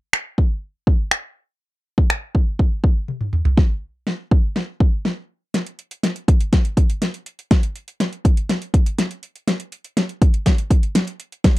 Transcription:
0.13 finger snap loud
0.38 kick loud
0.87 kick medium
1.11 finger snap loud
1.98 kick medium
2.10 finger snap loud
2.35 kick medium
2.59 kick medium
2.84 kick medium
3.08 high tom medium
3.21 mid tom medium
3.33 mid tom medium
3.45 floor tom medium
3.58 kick loud
3.58 snare soft
4.07 snare medium
4.31 kick medium
4.56 snare medium
4.80 kick medium
5.05 snare medium
5.54 snare medium
5.54 closed hi-hat medium
5.66 closed hi-hat medium
5.79 closed hi-hat medium
5.91 closed hi-hat medium
6.03 snare medium
6.03 closed hi-hat medium
6.16 closed hi-hat soft
6.28 kick loud
6.28 closed hi-hat medium
6.40 closed hi-hat medium
6.53 kick medium
6.53 snare medium
6.53 closed hi-hat medium
6.65 closed hi-hat medium
6.77 kick medium
6.77 closed hi-hat medium
6.90 closed hi-hat soft
7.02 snare medium
7.02 closed hi-hat loud
7.14 closed hi-hat medium
7.26 closed hi-hat medium
7.39 closed hi-hat soft
7.51 kick loud
7.51 snare medium
7.51 closed hi-hat medium
7.63 closed hi-hat medium
7.76 closed hi-hat medium
7.88 closed hi-hat medium
8.00 snare medium
8.00 closed hi-hat medium
8.13 closed hi-hat soft
8.25 kick loud
8.25 closed hi-hat medium
8.37 closed hi-hat medium
8.49 snare medium
8.49 closed hi-hat medium
8.62 closed hi-hat medium
8.74 kick medium
8.74 closed hi-hat medium
8.86 closed hi-hat medium
8.99 snare medium
8.99 closed hi-hat loud
9.11 closed hi-hat medium
9.23 closed hi-hat medium
9.36 closed hi-hat soft
9.48 snare medium
9.48 closed hi-hat medium
9.60 closed hi-hat medium
9.72 closed hi-hat medium
9.84 closed hi-hat medium
9.97 snare medium
9.97 closed hi-hat medium
10.09 closed hi-hat soft
10.22 kick loud
10.22 closed hi-hat medium
10.34 closed hi-hat medium
10.46 kick medium
10.46 snare medium
10.46 closed hi-hat medium
10.58 closed hi-hat medium
10.71 kick medium
10.71 closed hi-hat medium
10.83 closed hi-hat medium
10.95 snare medium
10.95 closed hi-hat loud
11.07 closed hi-hat medium
11.20 closed hi-hat medium
11.32 closed hi-hat soft
11.44 kick loud
11.44 snare medium
11.44 closed hi-hat medium

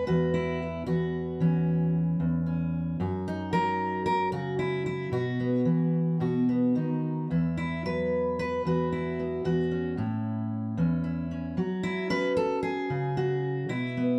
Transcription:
0.00 0.85 G#3 medium
0.00 0.33 B4 loud
0.07 0.86 E2 medium
0.07 0.61 F#4 medium
0.34 0.86 E4 medium
0.62 1.41 B3 soft
0.86 2.19 E2 medium
0.86 1.94 F#4 medium
1.40 3.03 E3 medium
1.40 2.45 C#4 soft
2.20 2.99 E2 medium
2.46 2.97 C#4 soft
3.00 5.09 F#2 medium
3.00 3.52 F#4 soft
3.28 4.07 D#4 medium
3.53 5.65 F#3 medium
3.53 4.05 A#4 loud
4.06 4.32 A#4 loud
4.32 5.10 C#3 medium
4.32 4.58 F#4 medium
4.59 4.85 E4 medium
4.86 5.12 E4 medium
5.12 5.65 B2 medium
5.12 6.20 F#4 medium
5.40 6.48 B3 soft
5.65 6.16 E3 medium
6.20 6.75 B2 medium
6.20 7.27 F#4 medium
6.49 7.27 B3 soft
6.75 7.27 D#3 medium
6.75 7.27 D#4 soft
7.30 8.64 E2 medium
7.30 7.56 E4 soft
7.57 7.85 E4 medium
7.85 9.42 F#3 medium
7.85 8.38 B4 medium
8.39 8.92 B4 medium
8.65 9.43 E2 medium
8.65 9.44 F#4 medium
8.92 9.45 E4 medium
9.19 9.42 B3 soft
9.45 9.98 E2 medium
9.45 9.98 F#4 medium
9.71 10.76 C#4 soft
9.97 10.77 A2 medium
9.97 11.03 E4 soft
10.77 11.57 E2 medium
10.77 11.30 C#4 soft
11.04 11.54 E4 soft
11.31 11.54 C#4 soft
11.57 13.66 F#3 medium
11.57 13.16 F#4 soft
11.83 12.10 E4 medium
12.10 13.66 C#4 medium
12.10 12.36 B4 loud
12.37 12.62 A4 loud
12.63 13.69 G#4 loud
12.90 13.67 C#3 medium
13.17 13.70 F#4 medium
13.69 14.19 B2 medium
13.69 14.19 E4 medium
13.97 14.19 B3 soft

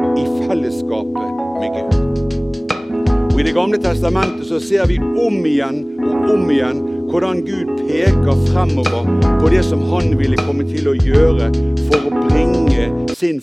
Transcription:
0.00 1.90 B3 medium
0.00 1.93 C#4 medium
0.00 0.03 E4 medium
0.00 1.12 E4 medium
0.00 1.76 G#4 medium
0.00 0.78 B4 medium
1.15 1.37 F#5 medium
1.15 1.51 B5 medium
1.38 1.53 C#5 medium
1.38 1.53 G#5 medium
1.55 1.76 B4 medium
1.55 1.90 E5 medium
1.76 1.92 G#4 medium
1.76 2.12 C#5 medium
1.89 2.49 F#1 medium
1.89 2.61 A3 medium
1.89 2.61 B3 medium
1.89 2.62 E4 medium
1.89 kick medium
1.89 closed hi-hat medium
1.93 2.63 G#4 medium
2.16 closed hi-hat soft
2.31 closed hi-hat medium
2.54 closed hi-hat soft
2.69 cross-stick loud
2.69 closed hi-hat medium
2.90 3.01 A3 medium
2.90 3.02 B3 medium
2.90 3.03 E4 medium
2.94 3.04 G#4 medium
3.05 3.41 G#1 medium
3.05 4.18 A3 medium
3.05 4.18 B3 medium
3.05 4.19 E4 medium
3.05 kick medium
3.05 closed hi-hat medium
3.10 4.20 G#4 loud
3.30 kick medium
3.30 closed hi-hat soft
3.47 closed hi-hat medium
3.83 4.18 G#1 medium
3.83 closed hi-hat medium
4.08 closed hi-hat soft
4.23 cross-stick loud
4.23 closed hi-hat medium
4.62 closed hi-hat medium
4.84 4.98 C2 medium
4.84 kick medium
4.84 closed hi-hat soft
4.98 5.69 B3 medium
4.98 5.70 C#4 medium
4.98 5.71 E4 medium
5.02 5.71 G#4 medium
5.99 6.10 B3 medium
5.99 6.11 C#4 medium
5.99 6.11 E4 medium
6.03 6.12 G#4 medium
6.12 7.25 B3 medium
6.12 6.91 C#4 medium
6.12 6.92 E4 medium
6.17 6.23 G4 medium
6.23 6.96 G#4 medium
7.53 7.67 C#4 medium
7.53 7.68 F#4 medium
7.68 7.90 C#4 medium
7.68 7.90 G#4 medium
7.92 8.28 F#4 soft
7.92 8.28 B4 medium
8.07 8.64 F#1 loud
8.07 8.77 F#2 medium
8.07 8.78 A3 medium
8.07 8.78 B3 medium
8.07 8.79 E4 medium
8.07 kick loud
8.07 closed hi-hat medium
8.11 8.79 G#4 medium
8.31 closed hi-hat soft
8.46 closed hi-hat medium
8.69 closed hi-hat soft
8.83 cross-stick loud
8.83 closed hi-hat medium
8.83 tambourine medium
9.04 9.16 F#2 medium
9.04 9.17 A3 medium
9.04 9.17 B3 medium
9.04 9.18 E4 medium
9.08 9.18 G#4 medium
9.20 9.57 G#1 medium
9.20 10.33 F#2 medium
9.20 10.33 A3 medium
9.20 10.34 B3 medium
9.20 10.34 E4 medium
9.20 kick loud
9.20 closed hi-hat medium
9.25 10.35 G#4 loud
9.45 kick loud
9.45 closed hi-hat medium
9.62 closed hi-hat medium
9.99 10.34 G#1 loud
9.99 closed hi-hat medium
10.24 closed hi-hat soft
10.36 cross-stick loud
10.36 closed hi-hat medium
10.36 tambourine medium
10.77 closed hi-hat medium
10.99 11.13 C2 medium
10.99 kick medium
10.99 closed hi-hat soft
11.11 11.87 C#2 loud
11.11 11.84 B3 medium
11.11 11.84 C#4 medium
11.11 11.85 E4 medium
11.11 kick loud
11.15 11.86 G#4 medium
11.15 closed hi-hat medium
11.39 closed hi-hat soft
11.54 closed hi-hat medium
11.77 closed hi-hat medium
11.91 cross-stick loud
11.91 closed hi-hat medium
11.91 tambourine medium
12.12 12.24 B3 medium
12.12 12.25 C#4 medium
12.12 12.26 E4 medium
12.16 12.26 G#4 loud
12.30 12.65 B1 medium
12.30 13.14 B3 medium
12.30 13.14 C#4 medium
12.30 13.14 E4 medium
12.30 kick loud
12.30 closed hi-hat medium
12.35 13.09 B4 loud
12.54 closed hi-hat medium
12.67 13.03 B1 medium
12.67 kick medium
12.67 closed hi-hat medium
13.08 cross-stick soft
13.08 closed hi-hat medium

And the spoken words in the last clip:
i fellesskapet med Gud. Og I Det gamle testamentet så ser vi om igjen og om igjen hvordan Gud peker fremover på det som han ville komme til å gjøre for å bringe sin